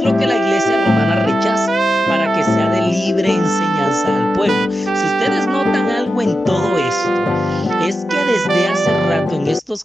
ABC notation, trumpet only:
X:1
M:4/4
L:1/16
Q:1/4=75
K:G
V:1 name="Trumpet"
G6 A2 c3 A3 z2 | A6 B2 G3 G3 z2 | =F6 A2 B2 d d3 z2 |]